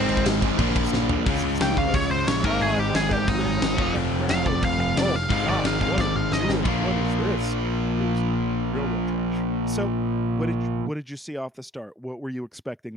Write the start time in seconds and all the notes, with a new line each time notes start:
Already playing: G#2 D#3 G#3 C4 D#4 C5
0.09 G#1, crash
0.17 kick
0.26 G#1, snare, crash
0.41 G#2 D#3 G#3, kick, crash
0.58 A#1 A#2 D3 F3 A#3 D4, kick, crash
0.76 A#1, kick, crash
0.93 A#1, snare
1.09 F3 A#3, floor tom
1.13 A#2
1.25 C#2 C#3 G#3 C#4 F4, kick, open hi-hat
1.43 C#2
1.60 C#2 G5, snare, open hi-hat
1.77 C#2 F5, kick
1.94 C#2 C#5, kick, open hi-hat
2.11 C#2 C5
2.27 A#1 C#5, snare, open hi-hat
2.43 G#1 G#2 D#3 G#3 C4 D#4 A#4, kick
2.61 G#1 G#4, open hi-hat
2.77 G#1 G4
2.94 G#1 G#4, snare, open hi-hat
3.11 G#1 G4, kick
3.28 G#1 D#4, kick, open hi-hat
3.45 G#1
3.62 G#1, snare, open hi-hat
3.77 F1 F2 C3 F3 A3 C4 F4, kick
3.81 F3
3.95 F1, open hi-hat
4.12 F1
4.29 F1 F5, snare, open hi-hat
4.46 F1 D5, kick
4.63 F1 F5, kick, open hi-hat
4.79 F1 F5
4.96 F1 D5, snare, open hi-hat
5.13 F1 F5
5.29 G#1 G#2 D#3 G#3 C4 D#4 F5, kick, open hi-hat
5.48 G#1 D5
5.64 G#1 F5, snare, open hi-hat
5.81 G#1 F5, kick
5.98 G#1 D5, kick, snare
6.15 G#1 F5
6.31 G#1 D#5, snare
6.48 G#1, snare
6.63 A#1 A#2 F3 A#3 D4, kick, crash
6.67 F4